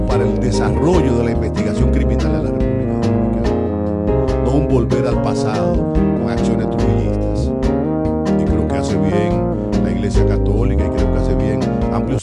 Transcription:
Already playing: bass clarinet G#3
0.10 upright bass G#1, trombone G#2, nylon-string guitar G#3 C4 G4 A#4, kick, cross-stick, closed hi-hat
0.31 closed hi-hat
0.35 trombone G2
0.52 nylon-string guitar C4 G4 A#4, closed hi-hat
0.56 trombone G#2
0.73 upright bass D#2, trombone A#2, nylon-string guitar C4 G4 A#4, closed hi-hat
0.93 upright bass D#2, nylon-string guitar D#3 C4 G4 A#4, kick, cross-stick, closed hi-hat
1.14 closed hi-hat
1.35 upright bass D#2, closed hi-hat
1.56 nylon-string guitar G#3 A#3 E4, cross-stick, closed hi-hat
1.77 upright bass C2, nylon-string guitar C3, trombone C3, kick, closed hi-hat
1.98 closed hi-hat
2.02 trombone C3
2.19 trombone D#3, nylon-string guitar G#3 A#3 E4, cross-stick, closed hi-hat
2.40 upright bass G#1, trombone C3, closed hi-hat
2.60 upright bass G#1, nylon-string guitar C3, kick, closed hi-hat
2.81 trombone A#2, closed hi-hat
3.02 upright bass G#1, nylon-string guitar G#3 A#3 E4, cross-stick, closed hi-hat
3.23 closed hi-hat
3.44 upright bass F2, trombone A#2, nylon-string guitar F3 C4 D#4 G#4, kick, cross-stick, closed hi-hat
3.65 trombone G#2, closed hi-hat
3.86 closed hi-hat
4.07 upright bass C2, trombone C3, nylon-string guitar C4 D#4 G#4, closed hi-hat
4.28 upright bass C2, nylon-string guitar C3 C4 D#4 G#4, kick, cross-stick, closed hi-hat
4.49 closed hi-hat
4.70 upright bass C2, closed hi-hat
4.90 nylon-string guitar C#4 G#4 C5, cross-stick, closed hi-hat
5.11 upright bass A#1, trombone C#3, nylon-string guitar A#3, kick, closed hi-hat
5.33 trombone C#3, closed hi-hat
5.53 trombone F3, nylon-string guitar C#4 G#4 C5, cross-stick, closed hi-hat
5.74 upright bass F2, trombone D#3, kick, closed hi-hat
5.95 upright bass D#2, nylon-string guitar D#3 G3 C#4 E4, kick, closed hi-hat
6.16 trombone A#2, closed hi-hat
6.37 upright bass A#1, nylon-string guitar G3 C#4 E4, cross-stick, closed hi-hat
6.58 closed hi-hat
6.62 trombone A#2
6.78 upright bass G#1, nylon-string guitar G#3 C4 G4 A#4, kick, cross-stick, closed hi-hat
7.00 trombone G#2, closed hi-hat
7.21 closed hi-hat
7.42 upright bass D#2, trombone C3, closed hi-hat
7.63 upright bass D#2, trombone C#3, nylon-string guitar D#3 C4 G4 A#4, kick, cross-stick, closed hi-hat
7.84 trombone D#3, closed hi-hat
8.05 upright bass D#2, closed hi-hat
8.25 nylon-string guitar G3 C#4 F4, cross-stick, closed hi-hat
8.46 upright bass D#2, nylon-string guitar D#3, trombone D#3, kick, closed hi-hat
8.67 trombone C#3, closed hi-hat
8.88 trombone D#3, nylon-string guitar G3 C#4 F4, cross-stick, closed hi-hat
9.09 upright bass A#1, trombone F3, closed hi-hat
9.30 upright bass A#1, nylon-string guitar A#2, kick, closed hi-hat
9.52 trombone G#2, closed hi-hat
9.72 upright bass A#1, nylon-string guitar G3 C#4 F4, cross-stick, closed hi-hat
9.93 closed hi-hat
10.14 upright bass G#1, trombone G#2, nylon-string guitar C4 G4 A#4, kick, cross-stick, closed hi-hat
10.35 trombone G2, closed hi-hat
10.57 closed hi-hat
10.77 upright bass D#2, trombone C3, nylon-string guitar A3 D#4, closed hi-hat
10.97 upright bass F1, nylon-string guitar F3, kick, cross-stick, closed hi-hat
11.19 closed hi-hat
11.39 upright bass C2, closed hi-hat
11.61 trombone A#2, nylon-string guitar G#3 C#4 F4, cross-stick, closed hi-hat
11.81 upright bass A#1, nylon-string guitar A#2, kick, closed hi-hat
12.03 trombone G#2, closed hi-hat

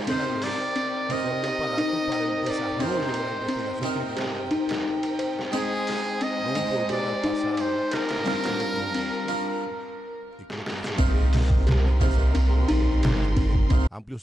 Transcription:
0.07 harpsichord C3 C4 D#4 A#4, music box C4, violin section C4 D#4 A#4 G5, muted trumpet C5, ride
0.42 muted trumpet D5, snare, open hi-hat
0.76 music box C4, ride
1.09 harpsichord C3 C4 D#4 A#4, muted trumpet D#5, ride
1.43 music box G4, ride
1.78 music box D#4, ride
2.12 ride
2.46 music box C5, muted trumpet D5, ride
2.79 harpsichord C3 C4 D#4 A#4, music box C4, muted trumpet C5, ride
3.00 snare
3.14 ride
3.48 music box C4, ride
3.82 harpsichord C3 C4 D#4 A#4, ride
4.17 music box G4, snare, ride
4.51 music box D#4, ride
4.69 snare, ride
5.03 ride
5.19 music box C5, ride
5.39 snare
5.52 harpsichord G#3 D#4 C5 G5, violin section G#3 D#4 C5, music box C4, muted trumpet G#4, ride
5.87 snare, open hi-hat
6.21 music box C4, muted trumpet D#5, ride
6.55 harpsichord G#3 D#4 G4 C5, ride
6.89 music box G4, muted trumpet D5, ride
7.24 music box D#4, ride
7.52 muted trumpet D5
7.57 muted trumpet C5, ride
7.91 muted trumpet A#4, music box C5, snare, ride
8.09 snare, ride
8.24 harpsichord G3 D4 F4 A#4, violin section G3 D4 F4 A#4, music box C4, snare, ride
8.44 snare, ride
8.60 ride
8.94 music box C4, ride
9.28 harpsichord G3 D4 F4 A#4, ride
10.50 snare
10.66 snare
10.84 snare
10.98 sub bass C2, harpsichord C3 A#3 D#4 C5, music box C4, violin section D#4 A#4 G5 C6, kick, ride
11.33 snare, open hi-hat
11.50 kick
11.67 music box G4, snare, ride
12.00 harpsichord C3 A#3 D#4 C5, kick, ride
12.34 sub bass C2, music box C4, ride
12.68 sub bass A#1, music box D#4, ride
13.03 sub bass G1, snare, ride
13.36 music box C4, kick, ride
13.54 kick
13.70 sub bass C2, harpsichord C3 A#3 D#4, music box C4, kick, ride
13.74 harpsichord C5

